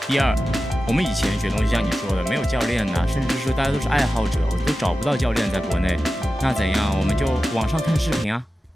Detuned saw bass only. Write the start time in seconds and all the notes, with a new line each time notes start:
0.20 A1
0.46 A1
0.89 G1
1.06 A1
1.58 A1
1.84 A1
2.96 A1
3.22 A1
3.65 G1
3.82 A1
4.34 A1
4.60 A1
5.72 D2
5.98 D2
6.40 C2
6.58 D2
7.09 D2
7.36 D2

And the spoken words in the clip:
第二，我们以前学东西，像你说的，没有教练呐、甚至说大家都是爱好者，我都找不到教练在国内。嗯那怎样？我们就网上看视频啊，